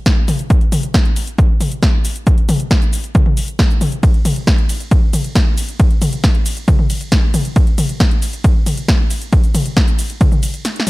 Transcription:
0.06 kick loud
0.06 snare loud
0.06 closed hi-hat medium
0.06 shaker soft
0.28 open hi-hat loud
0.28 mid tom medium
0.28 shaker medium
0.39 closed hi-hat medium
0.39 shaker soft
0.50 kick loud
0.50 closed hi-hat medium
0.50 shaker soft
0.61 closed hi-hat soft
0.72 open hi-hat loud
0.72 mid tom medium
0.72 shaker medium
0.83 closed hi-hat medium
0.83 shaker soft
0.94 kick loud
0.94 snare loud
0.94 closed hi-hat medium
0.94 shaker soft
1.05 closed hi-hat soft
1.16 open hi-hat loud
1.16 shaker medium
1.27 closed hi-hat medium
1.27 shaker soft
1.38 kick loud
1.38 closed hi-hat medium
1.38 shaker soft
1.61 open hi-hat loud
1.61 mid tom medium
1.61 shaker medium
1.72 closed hi-hat medium
1.72 shaker soft
1.83 kick loud
1.83 snare loud
1.83 closed hi-hat medium
1.83 shaker soft
2.05 open hi-hat loud
2.05 shaker medium
2.16 closed hi-hat medium
2.16 shaker soft
2.27 kick loud
2.27 closed hi-hat medium
2.27 shaker soft
2.38 closed hi-hat soft
2.49 open hi-hat loud
2.49 mid tom medium
2.49 shaker medium
2.60 closed hi-hat medium
2.60 shaker soft
2.71 kick loud
2.71 snare loud
2.71 closed hi-hat medium
2.71 shaker soft
2.82 closed hi-hat soft
2.82 shaker soft
2.93 open hi-hat loud
2.93 shaker medium
3.04 closed hi-hat soft
3.04 shaker soft
3.15 kick loud
3.15 closed hi-hat medium
3.15 mid tom medium
3.15 shaker soft
3.26 mid tom medium
3.37 open hi-hat loud
3.37 shaker medium
3.48 closed hi-hat soft
3.48 shaker soft
3.59 kick loud
3.59 snare loud
3.59 closed hi-hat medium
3.59 shaker soft
3.70 shaker soft
3.81 open hi-hat loud
3.81 mid tom medium
3.81 shaker medium
3.92 closed hi-hat soft
3.92 shaker soft
4.03 kick loud
4.03 closed hi-hat medium
4.03 ride medium
4.03 shaker soft
4.14 closed hi-hat soft
4.25 open hi-hat loud
4.25 mid tom medium
4.25 ride medium
4.25 shaker medium
4.36 closed hi-hat soft
4.36 shaker soft
4.47 kick loud
4.47 snare loud
4.47 closed hi-hat medium
4.47 ride medium
4.47 shaker soft
4.58 closed hi-hat soft
4.69 open hi-hat loud
4.69 ride medium
4.69 shaker medium
4.80 closed hi-hat medium
4.80 shaker soft
4.91 kick loud
4.91 closed hi-hat medium
4.91 ride medium
4.91 shaker soft
5.13 open hi-hat loud
5.13 mid tom medium
5.13 ride medium
5.13 shaker medium
5.24 closed hi-hat medium
5.24 shaker soft
5.35 kick loud
5.35 snare loud
5.35 closed hi-hat medium
5.35 ride medium
5.35 shaker soft
5.58 open hi-hat loud
5.58 ride medium
5.58 shaker medium
5.69 closed hi-hat soft
5.69 shaker soft
5.80 kick loud
5.80 closed hi-hat medium
5.80 ride medium
5.80 shaker soft
5.91 closed hi-hat soft
6.02 open hi-hat loud
6.02 mid tom medium
6.02 ride medium
6.02 shaker medium
6.13 closed hi-hat medium
6.13 shaker soft
6.24 kick loud
6.24 snare loud
6.24 closed hi-hat medium
6.24 ride medium
6.24 shaker soft
6.35 closed hi-hat soft
6.46 open hi-hat loud
6.46 ride medium
6.46 shaker medium
6.57 closed hi-hat medium
6.57 shaker soft
6.68 kick loud
6.68 closed hi-hat medium
6.68 mid tom medium
6.68 ride medium
6.68 shaker soft
6.79 mid tom medium
6.90 open hi-hat loud
6.90 ride medium
6.90 shaker medium
7.01 closed hi-hat medium
7.01 shaker soft
7.12 kick loud
7.12 snare loud
7.12 closed hi-hat medium
7.12 ride medium
7.12 shaker soft
7.34 open hi-hat loud
7.34 mid tom medium
7.34 ride medium
7.34 shaker medium
7.45 closed hi-hat medium
7.45 shaker soft
7.56 kick loud
7.56 closed hi-hat medium
7.56 ride medium
7.56 shaker soft
7.67 closed hi-hat soft
7.78 open hi-hat loud
7.78 mid tom medium
7.78 ride medium
7.78 shaker medium
7.89 closed hi-hat medium
7.89 shaker soft
8.00 kick loud
8.00 snare loud
8.00 closed hi-hat medium
8.00 ride medium
8.00 shaker soft
8.11 closed hi-hat soft
8.22 open hi-hat loud
8.22 ride medium
8.22 shaker medium
8.33 closed hi-hat medium
8.33 shaker soft
8.44 kick loud
8.44 closed hi-hat medium
8.44 ride medium
8.44 shaker soft
8.66 open hi-hat loud
8.66 mid tom medium
8.66 ride medium
8.66 shaker medium
8.77 closed hi-hat medium
8.77 shaker soft
8.88 kick loud
8.88 snare loud
8.88 closed hi-hat medium
8.88 ride medium
8.88 shaker soft
9.10 open hi-hat loud
9.10 ride medium
9.10 shaker medium
9.22 closed hi-hat medium
9.22 shaker soft
9.33 kick loud
9.33 closed hi-hat medium
9.33 ride medium
9.33 shaker soft
9.44 closed hi-hat soft
9.44 shaker soft
9.55 open hi-hat loud
9.55 mid tom medium
9.55 ride medium
9.55 shaker medium
9.66 closed hi-hat medium
9.66 shaker soft
9.77 kick loud
9.77 snare loud
9.77 closed hi-hat medium
9.77 ride medium
9.77 shaker soft
9.88 closed hi-hat soft
9.88 shaker soft
9.99 open hi-hat loud
9.99 ride medium
9.99 shaker medium
10.10 closed hi-hat medium
10.10 shaker soft
10.21 kick loud
10.21 closed hi-hat medium
10.21 mid tom medium
10.21 ride medium
10.21 shaker soft
10.32 mid tom medium
10.32 shaker soft
10.43 open hi-hat loud
10.43 ride medium
10.43 shaker medium
10.54 closed hi-hat medium
10.54 shaker soft
10.65 snare medium
10.65 closed hi-hat medium
10.65 ride medium
10.65 shaker soft
10.76 snare medium
10.76 closed hi-hat soft

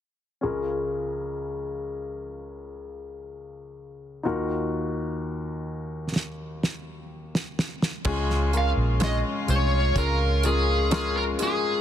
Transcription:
0.41 4.20 C#2 soft
0.41 4.20 C#3 soft
0.41 4.19 C#4 soft
0.41 4.20 F4 soft
0.41 4.20 G#4 soft
0.41 4.21 A#4 soft
4.23 8.02 D#2 soft
4.23 8.02 D#3 soft
4.23 8.01 D#4 medium
4.23 8.01 F4 soft
4.23 8.02 F#4 soft
4.23 8.02 A#4 medium
6.16 snare soft
6.63 snare medium
7.35 snare medium
7.59 snare medium
7.82 snare medium
8.04 8.73 C#2 medium
8.04 9.44 C#3 medium
8.04 8.50 G#3 loud
8.04 11.80 G#3 medium
8.04 8.50 C#4 medium
8.04 11.80 C#4 medium
8.04 11.80 F4 medium
8.04 8.51 F4 loud
8.04 8.51 G#4 loud
8.04 kick loud
8.04 crash medium
8.30 snare soft
8.52 8.98 G#3 medium
8.52 8.98 C#4 medium
8.52 8.98 F4 medium
8.52 8.99 A#4 medium
8.52 closed hi-hat medium
8.57 8.70 F5 medium
8.77 9.21 A#1 medium
9.00 9.45 G#3 medium
9.00 9.45 C#4 medium
9.00 9.46 F4 medium
9.00 9.46 G#4 medium
9.00 9.16 D#5 medium
9.00 snare loud
9.00 closed hi-hat medium
9.47 9.92 C2 medium
9.47 9.93 G#3 medium
9.47 9.93 C#4 medium
9.47 9.94 F4 medium
9.47 9.94 G#4 medium
9.47 9.98 C#5 medium
9.47 closed hi-hat medium
9.96 11.35 C#2 loud
9.96 10.41 G#3 medium
9.96 10.41 C#4 medium
9.96 10.42 F4 medium
9.96 10.45 A#4 medium
9.96 10.42 A#4 medium
9.96 kick medium
9.96 closed hi-hat medium
10.43 10.89 G#3 medium
10.43 10.89 C#4 medium
10.43 10.89 F4 medium
10.43 10.92 G#4 medium
10.43 10.89 A#4 medium
10.43 closed hi-hat medium
10.90 11.36 G#3 medium
10.90 11.36 C#4 medium
10.90 11.36 F4 medium
10.90 11.16 G#4 medium
10.90 11.37 A#4 medium
10.90 snare loud
10.90 closed hi-hat loud
11.17 11.23 A#4 medium
11.38 11.80 G#3 medium
11.38 11.80 C#4 medium
11.38 11.80 F4 medium
11.38 11.80 G#4 medium
11.38 closed hi-hat medium
11.43 11.80 G#4 medium

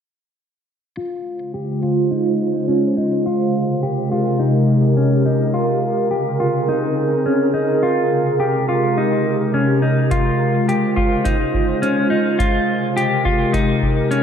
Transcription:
0.96 3.23 C#3 medium
0.96 3.23 G#3 medium
0.96 3.23 F4 medium
0.96 1.54 F4 medium
0.96 3.23 C5 medium
1.54 1.82 G4 medium
1.83 2.11 F4 medium
2.11 2.68 D#4 medium
2.68 2.97 C#4 medium
2.97 3.26 D#4 medium
3.26 5.52 C3 medium
3.26 5.52 G#3 medium
3.26 3.82 F4 medium
3.26 5.52 G4 medium
3.26 10.07 A#4 medium
3.83 4.11 G4 medium
4.12 4.40 F4 medium
4.39 4.96 D#4 medium
4.97 5.25 C#4 medium
5.26 5.54 D#4 medium
5.53 7.80 C#3 medium
5.53 7.80 C4 medium
5.53 6.11 F4 medium
5.53 7.80 G#4 medium
6.11 6.40 G4 medium
6.40 6.69 F4 medium
6.69 7.25 D#4 medium
7.26 7.53 C#4 medium
7.54 7.83 D#4 medium
7.83 10.10 C3 medium
7.83 14.22 G#3 medium
7.83 8.39 F4 medium
7.83 10.10 G4 medium
8.40 8.68 G4 medium
8.69 8.97 F4 medium
8.98 9.54 D#4 medium
9.54 9.82 C#4 medium
9.82 10.11 D#4 medium
10.11 12.38 C#3 medium
10.11 10.68 F4 medium
10.11 12.38 F4 medium
10.11 12.38 C5 medium
10.11 kick medium
10.11 closed hi-hat medium
10.69 10.96 G4 medium
10.69 closed hi-hat medium
10.96 11.25 F4 medium
10.96 kick medium
11.25 11.82 D#4 medium
11.25 kick medium
11.25 closed hi-hat medium
11.54 kick medium
11.82 12.10 C#4 medium
11.82 closed hi-hat medium
12.10 12.39 D#4 medium
12.39 14.22 C3 medium
12.39 12.96 F4 medium
12.39 14.22 G4 medium
12.39 14.22 A#4 medium
12.39 kick medium
12.39 closed hi-hat medium
12.97 13.25 G4 medium
12.97 closed hi-hat medium
13.25 13.54 F4 medium
13.25 kick medium
13.53 14.10 D#4 medium
13.53 kick medium
13.53 closed hi-hat medium
13.83 kick medium
14.11 14.22 C#4 medium
14.11 closed hi-hat medium

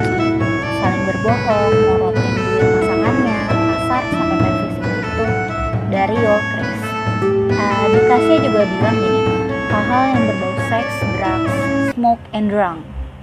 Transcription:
0.00 4.82 A2 medium
0.00 0.10 F#4 medium
0.00 0.17 F#5 loud
0.11 0.17 F#4 medium
0.18 0.61 E4 medium
0.18 0.29 E5 medium
0.40 0.65 C#5 medium
0.40 frame drum medium
0.62 0.85 D4 medium
0.62 0.88 D5 medium
0.84 1.28 C#4 medium
0.84 1.30 C#5 loud
0.84 frame drum medium
1.07 frame drum soft
1.28 1.50 B3 medium
1.28 1.51 B4 medium
1.28 frame drum medium
1.50 1.78 A3 medium
1.50 2.00 A4 medium
1.72 frame drum medium
1.79 1.99 A3 medium
2.14 2.37 B3 medium
2.14 2.38 B4 loud
2.14 frame drum loud
2.37 2.59 A3 medium
2.37 2.59 A4 medium
2.59 2.81 F#4 medium
2.59 2.83 F#5 loud
2.59 frame drum medium
2.81 3.03 E4 medium
2.81 3.06 E5 medium
3.04 3.27 C#4 medium
3.04 3.25 C#5 medium
3.04 frame drum medium
3.26 3.33 D4 medium
3.26 3.47 D5 medium
3.34 3.39 D4 medium
3.40 3.50 D4 medium
3.49 3.72 E4 medium
3.49 3.96 E5 loud
3.49 frame drum medium
3.73 3.93 E4 medium
3.73 frame drum soft
3.94 4.15 D4 medium
3.94 4.16 D5 medium
4.14 4.43 E4 medium
4.14 4.65 E5 medium
4.14 frame drum soft
4.39 4.64 C#4 medium
4.39 frame drum medium
4.81 10.13 A2 medium
4.81 5.04 B3 medium
4.81 5.05 B4 medium
4.81 frame drum medium
5.03 5.46 A3 medium
5.03 5.26 A4 medium
5.03 frame drum soft
5.25 5.48 F#5 medium
5.25 frame drum medium
5.48 5.69 E4 medium
5.48 5.70 E5 medium
5.73 frame drum medium
5.93 6.14 D4 medium
5.93 6.05 D5 medium
6.15 6.61 C#4 medium
6.15 6.57 C#5 medium
6.15 frame drum medium
6.59 6.80 B3 medium
6.59 6.72 B4 medium
6.59 frame drum medium
6.82 7.28 A3 medium
6.82 7.29 A4 medium
7.06 frame drum medium
7.49 7.71 B3 medium
7.49 7.72 B4 loud
7.49 frame drum medium
7.71 7.94 A3 medium
7.71 7.97 A4 medium
7.71 frame drum soft
7.93 8.16 F#4 medium
7.93 8.18 F#5 loud
7.93 frame drum medium
8.16 8.36 E4 medium
8.16 8.62 E5 loud
8.37 8.60 E4 medium
8.37 frame drum medium
8.60 8.82 D4 medium
8.60 8.82 D5 medium
8.81 9.66 A3 medium
8.81 9.44 A4 medium
8.81 frame drum medium
9.26 frame drum medium
9.49 9.70 C#4 medium
9.49 9.94 C#5 medium
9.49 frame drum soft
9.70 9.93 C#4 medium
9.70 frame drum medium
9.92 10.15 D4 medium
9.92 10.13 D5 medium
9.92 frame drum soft
10.13 11.92 A2 medium
10.13 10.37 C#4 medium
10.13 10.55 C#5 medium
10.13 frame drum medium
10.38 10.59 D4 medium
10.57 10.81 C#4 medium
10.57 10.78 C#5 medium
10.57 frame drum medium
10.78 11.20 D5 medium
10.82 11.24 D4 medium
11.01 frame drum medium
11.23 11.47 E4 medium
11.23 11.47 E5 medium
11.23 frame drum soft
11.46 11.60 C#4 medium
11.46 11.55 C#5 medium
11.46 frame drum medium
11.54 11.60 D5 medium
11.59 11.92 C#4 medium
11.59 11.90 C#5 loud
11.88 11.92 B4 medium

